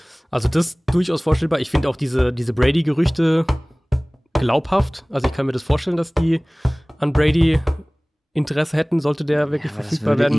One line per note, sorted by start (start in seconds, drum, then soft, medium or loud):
0.45 cajon bass medium
0.45 cajon slap soft
0.67 cajon slap soft
0.88 cajon bass medium
0.88 cajon slap medium
0.99 cajon slap soft
1.10 cajon slap soft
1.31 cajon bass medium
1.31 cajon slap soft
1.53 cajon slap soft
1.75 cajon bass medium
1.75 cajon slap medium
1.97 cajon slap soft
2.19 cajon bass medium
2.19 cajon slap soft
2.40 cajon slap soft
2.51 cajon slap soft
2.62 cajon bass medium
2.62 cajon slap medium
2.73 cajon slap soft
2.84 cajon slap soft
3.06 cajon bass medium
3.06 cajon slap soft
3.28 cajon slap soft
3.49 cajon bass medium
3.49 cajon slap medium
3.71 cajon slap soft
3.92 cajon bass medium
3.92 cajon slap soft
4.14 cajon slap soft
4.35 cajon bass medium
4.35 cajon slap medium
4.57 cajon slap soft
4.79 cajon bass medium
4.79 cajon slap soft
5.02 cajon slap soft
5.24 cajon bass medium
5.24 cajon slap medium
5.47 cajon slap soft
5.69 cajon bass medium
5.69 cajon slap soft
5.93 cajon slap soft
6.05 cajon slap soft
6.17 cajon bass soft
6.17 cajon slap medium
6.41 cajon slap soft
6.65 cajon bass medium
6.65 cajon slap soft
6.89 cajon slap soft
7.15 cajon bass medium
7.15 cajon slap medium
7.28 cajon bass medium
7.41 cajon bass medium
7.54 cajon bass medium
7.67 cajon bass medium
7.67 cajon slap medium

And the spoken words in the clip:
Also das durchaus vorstellbar. Ich finde auch diese, diese Brady-Gerüchte glaubhaft. Also ich kann mir das vorstellen, dass die an Brady Interesse hätten, sollte der wirklich das verfügbar würde werden.